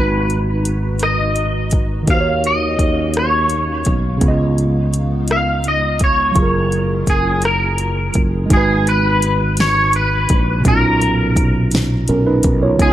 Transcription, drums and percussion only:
0, 0, Header, 1, 2, 480
1, 0, Start_track
1, 0, Tempo, 714286
1, 1394, Time_signature, 6, 3, 24, 8
1, 8684, End_track
2, 0, Start_track
2, 0, Title_t, "Drums"
2, 201, Note_on_c, 9, 42, 42
2, 268, Note_off_c, 9, 42, 0
2, 438, Note_on_c, 9, 42, 68
2, 506, Note_off_c, 9, 42, 0
2, 668, Note_on_c, 9, 42, 63
2, 691, Note_on_c, 9, 37, 90
2, 735, Note_off_c, 9, 42, 0
2, 758, Note_off_c, 9, 37, 0
2, 912, Note_on_c, 9, 42, 49
2, 979, Note_off_c, 9, 42, 0
2, 1150, Note_on_c, 9, 42, 70
2, 1161, Note_on_c, 9, 36, 84
2, 1218, Note_off_c, 9, 42, 0
2, 1228, Note_off_c, 9, 36, 0
2, 1394, Note_on_c, 9, 42, 65
2, 1396, Note_on_c, 9, 36, 106
2, 1461, Note_off_c, 9, 42, 0
2, 1463, Note_off_c, 9, 36, 0
2, 1639, Note_on_c, 9, 42, 41
2, 1706, Note_off_c, 9, 42, 0
2, 1874, Note_on_c, 9, 36, 89
2, 1877, Note_on_c, 9, 42, 72
2, 1942, Note_off_c, 9, 36, 0
2, 1944, Note_off_c, 9, 42, 0
2, 2108, Note_on_c, 9, 42, 64
2, 2130, Note_on_c, 9, 37, 93
2, 2175, Note_off_c, 9, 42, 0
2, 2197, Note_off_c, 9, 37, 0
2, 2349, Note_on_c, 9, 42, 52
2, 2416, Note_off_c, 9, 42, 0
2, 2587, Note_on_c, 9, 42, 71
2, 2598, Note_on_c, 9, 36, 86
2, 2654, Note_off_c, 9, 42, 0
2, 2665, Note_off_c, 9, 36, 0
2, 2831, Note_on_c, 9, 42, 65
2, 2832, Note_on_c, 9, 36, 107
2, 2898, Note_off_c, 9, 42, 0
2, 2900, Note_off_c, 9, 36, 0
2, 3079, Note_on_c, 9, 42, 41
2, 3146, Note_off_c, 9, 42, 0
2, 3317, Note_on_c, 9, 42, 67
2, 3384, Note_off_c, 9, 42, 0
2, 3546, Note_on_c, 9, 42, 63
2, 3568, Note_on_c, 9, 37, 90
2, 3613, Note_off_c, 9, 42, 0
2, 3635, Note_off_c, 9, 37, 0
2, 3790, Note_on_c, 9, 42, 53
2, 3857, Note_off_c, 9, 42, 0
2, 4028, Note_on_c, 9, 42, 72
2, 4038, Note_on_c, 9, 36, 86
2, 4095, Note_off_c, 9, 42, 0
2, 4105, Note_off_c, 9, 36, 0
2, 4271, Note_on_c, 9, 42, 62
2, 4273, Note_on_c, 9, 36, 110
2, 4338, Note_off_c, 9, 42, 0
2, 4340, Note_off_c, 9, 36, 0
2, 4517, Note_on_c, 9, 42, 41
2, 4584, Note_off_c, 9, 42, 0
2, 4753, Note_on_c, 9, 36, 89
2, 4753, Note_on_c, 9, 42, 74
2, 4820, Note_off_c, 9, 36, 0
2, 4820, Note_off_c, 9, 42, 0
2, 4985, Note_on_c, 9, 42, 68
2, 5007, Note_on_c, 9, 37, 96
2, 5052, Note_off_c, 9, 42, 0
2, 5074, Note_off_c, 9, 37, 0
2, 5229, Note_on_c, 9, 42, 53
2, 5297, Note_off_c, 9, 42, 0
2, 5469, Note_on_c, 9, 42, 74
2, 5479, Note_on_c, 9, 36, 85
2, 5536, Note_off_c, 9, 42, 0
2, 5546, Note_off_c, 9, 36, 0
2, 5714, Note_on_c, 9, 42, 76
2, 5715, Note_on_c, 9, 36, 118
2, 5781, Note_off_c, 9, 42, 0
2, 5782, Note_off_c, 9, 36, 0
2, 5961, Note_on_c, 9, 42, 47
2, 6028, Note_off_c, 9, 42, 0
2, 6198, Note_on_c, 9, 42, 82
2, 6265, Note_off_c, 9, 42, 0
2, 6430, Note_on_c, 9, 42, 70
2, 6453, Note_on_c, 9, 38, 104
2, 6498, Note_off_c, 9, 42, 0
2, 6520, Note_off_c, 9, 38, 0
2, 6674, Note_on_c, 9, 42, 57
2, 6741, Note_off_c, 9, 42, 0
2, 6914, Note_on_c, 9, 42, 80
2, 6922, Note_on_c, 9, 36, 97
2, 6981, Note_off_c, 9, 42, 0
2, 6989, Note_off_c, 9, 36, 0
2, 7157, Note_on_c, 9, 36, 124
2, 7157, Note_on_c, 9, 42, 75
2, 7224, Note_off_c, 9, 36, 0
2, 7224, Note_off_c, 9, 42, 0
2, 7402, Note_on_c, 9, 42, 45
2, 7469, Note_off_c, 9, 42, 0
2, 7637, Note_on_c, 9, 36, 93
2, 7639, Note_on_c, 9, 42, 81
2, 7704, Note_off_c, 9, 36, 0
2, 7706, Note_off_c, 9, 42, 0
2, 7872, Note_on_c, 9, 42, 76
2, 7895, Note_on_c, 9, 38, 108
2, 7939, Note_off_c, 9, 42, 0
2, 7962, Note_off_c, 9, 38, 0
2, 8115, Note_on_c, 9, 42, 57
2, 8183, Note_off_c, 9, 42, 0
2, 8353, Note_on_c, 9, 42, 82
2, 8362, Note_on_c, 9, 36, 102
2, 8420, Note_off_c, 9, 42, 0
2, 8430, Note_off_c, 9, 36, 0
2, 8598, Note_on_c, 9, 36, 124
2, 8598, Note_on_c, 9, 42, 77
2, 8665, Note_off_c, 9, 36, 0
2, 8666, Note_off_c, 9, 42, 0
2, 8684, End_track
0, 0, End_of_file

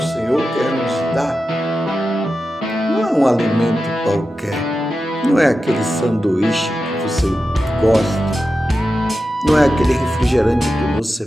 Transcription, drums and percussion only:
0, 0, Header, 1, 2, 480
1, 0, Start_track
1, 0, Tempo, 758534
1, 709, Time_signature, 4, 2, 24, 8
1, 6959, End_track
2, 0, Start_track
2, 0, Title_t, "Drums"
2, 4544, Note_on_c, 9, 42, 76
2, 4546, Note_on_c, 9, 36, 82
2, 4608, Note_off_c, 9, 42, 0
2, 4609, Note_off_c, 9, 36, 0
2, 4785, Note_on_c, 9, 36, 93
2, 4787, Note_on_c, 9, 42, 51
2, 4849, Note_off_c, 9, 36, 0
2, 4850, Note_off_c, 9, 42, 0
2, 5027, Note_on_c, 9, 42, 74
2, 5031, Note_on_c, 9, 38, 98
2, 5090, Note_off_c, 9, 42, 0
2, 5094, Note_off_c, 9, 38, 0
2, 5269, Note_on_c, 9, 42, 59
2, 5332, Note_off_c, 9, 42, 0
2, 5506, Note_on_c, 9, 42, 73
2, 5508, Note_on_c, 9, 36, 103
2, 5569, Note_off_c, 9, 42, 0
2, 5571, Note_off_c, 9, 36, 0
2, 5756, Note_on_c, 9, 42, 65
2, 5819, Note_off_c, 9, 42, 0
2, 5996, Note_on_c, 9, 42, 87
2, 6001, Note_on_c, 9, 38, 118
2, 6059, Note_off_c, 9, 42, 0
2, 6064, Note_off_c, 9, 38, 0
2, 6230, Note_on_c, 9, 36, 106
2, 6231, Note_on_c, 9, 42, 68
2, 6293, Note_off_c, 9, 36, 0
2, 6294, Note_off_c, 9, 42, 0
2, 6470, Note_on_c, 9, 36, 81
2, 6474, Note_on_c, 9, 42, 81
2, 6534, Note_off_c, 9, 36, 0
2, 6537, Note_off_c, 9, 42, 0
2, 6714, Note_on_c, 9, 42, 56
2, 6777, Note_off_c, 9, 42, 0
2, 6959, End_track
0, 0, End_of_file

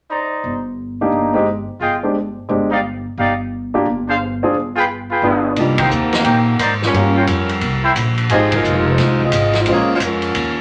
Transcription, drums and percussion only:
0, 0, Header, 1, 2, 480
1, 0, Start_track
1, 0, Key_signature, -3, "minor"
1, 0, Tempo, 341880
1, 131, Time_signature, 4, 2, 24, 8
1, 14884, End_track
2, 0, Start_track
2, 0, Title_t, "Drums"
2, 7811, Note_on_c, 9, 51, 49
2, 7814, Note_on_c, 9, 36, 20
2, 7951, Note_off_c, 9, 51, 0
2, 7954, Note_off_c, 9, 36, 0
2, 8115, Note_on_c, 9, 51, 74
2, 8127, Note_on_c, 9, 36, 77
2, 8255, Note_off_c, 9, 51, 0
2, 8267, Note_off_c, 9, 36, 0
2, 8293, Note_on_c, 9, 44, 45
2, 8434, Note_off_c, 9, 44, 0
2, 8600, Note_on_c, 9, 51, 43
2, 8607, Note_on_c, 9, 38, 52
2, 8741, Note_off_c, 9, 51, 0
2, 8748, Note_off_c, 9, 38, 0
2, 8768, Note_on_c, 9, 51, 52
2, 8776, Note_on_c, 9, 36, 23
2, 8908, Note_off_c, 9, 51, 0
2, 8916, Note_off_c, 9, 36, 0
2, 9256, Note_on_c, 9, 44, 51
2, 9256, Note_on_c, 9, 51, 59
2, 9260, Note_on_c, 9, 36, 18
2, 9396, Note_off_c, 9, 44, 0
2, 9396, Note_off_c, 9, 51, 0
2, 9400, Note_off_c, 9, 36, 0
2, 9579, Note_on_c, 9, 38, 36
2, 9719, Note_off_c, 9, 38, 0
2, 9743, Note_on_c, 9, 36, 18
2, 9749, Note_on_c, 9, 51, 52
2, 9883, Note_off_c, 9, 36, 0
2, 9889, Note_off_c, 9, 51, 0
2, 10212, Note_on_c, 9, 44, 46
2, 10212, Note_on_c, 9, 51, 61
2, 10218, Note_on_c, 9, 36, 19
2, 10352, Note_off_c, 9, 44, 0
2, 10352, Note_off_c, 9, 51, 0
2, 10359, Note_off_c, 9, 36, 0
2, 10521, Note_on_c, 9, 51, 44
2, 10661, Note_off_c, 9, 51, 0
2, 10688, Note_on_c, 9, 51, 49
2, 10695, Note_on_c, 9, 36, 22
2, 10828, Note_off_c, 9, 51, 0
2, 10836, Note_off_c, 9, 36, 0
2, 11171, Note_on_c, 9, 44, 59
2, 11171, Note_on_c, 9, 51, 57
2, 11174, Note_on_c, 9, 36, 19
2, 11312, Note_off_c, 9, 44, 0
2, 11312, Note_off_c, 9, 51, 0
2, 11314, Note_off_c, 9, 36, 0
2, 11478, Note_on_c, 9, 51, 41
2, 11619, Note_off_c, 9, 51, 0
2, 11646, Note_on_c, 9, 51, 55
2, 11655, Note_on_c, 9, 36, 22
2, 11787, Note_off_c, 9, 51, 0
2, 11796, Note_off_c, 9, 36, 0
2, 11959, Note_on_c, 9, 51, 71
2, 11967, Note_on_c, 9, 36, 76
2, 12099, Note_off_c, 9, 51, 0
2, 12108, Note_off_c, 9, 36, 0
2, 12135, Note_on_c, 9, 44, 47
2, 12275, Note_off_c, 9, 44, 0
2, 12608, Note_on_c, 9, 51, 52
2, 12610, Note_on_c, 9, 36, 21
2, 12615, Note_on_c, 9, 38, 32
2, 12748, Note_off_c, 9, 51, 0
2, 12750, Note_off_c, 9, 36, 0
2, 12755, Note_off_c, 9, 38, 0
2, 12919, Note_on_c, 9, 36, 50
2, 13060, Note_off_c, 9, 36, 0
2, 13082, Note_on_c, 9, 44, 58
2, 13082, Note_on_c, 9, 51, 68
2, 13088, Note_on_c, 9, 36, 24
2, 13222, Note_off_c, 9, 44, 0
2, 13222, Note_off_c, 9, 51, 0
2, 13229, Note_off_c, 9, 36, 0
2, 13386, Note_on_c, 9, 51, 41
2, 13393, Note_on_c, 9, 38, 36
2, 13526, Note_off_c, 9, 51, 0
2, 13533, Note_off_c, 9, 38, 0
2, 13559, Note_on_c, 9, 51, 61
2, 13566, Note_on_c, 9, 36, 26
2, 13699, Note_off_c, 9, 51, 0
2, 13706, Note_off_c, 9, 36, 0
2, 14042, Note_on_c, 9, 44, 59
2, 14042, Note_on_c, 9, 51, 60
2, 14046, Note_on_c, 9, 36, 23
2, 14182, Note_off_c, 9, 44, 0
2, 14182, Note_off_c, 9, 51, 0
2, 14186, Note_off_c, 9, 36, 0
2, 14348, Note_on_c, 9, 51, 44
2, 14488, Note_off_c, 9, 51, 0
2, 14526, Note_on_c, 9, 51, 54
2, 14528, Note_on_c, 9, 36, 25
2, 14666, Note_off_c, 9, 51, 0
2, 14668, Note_off_c, 9, 36, 0
2, 14884, End_track
0, 0, End_of_file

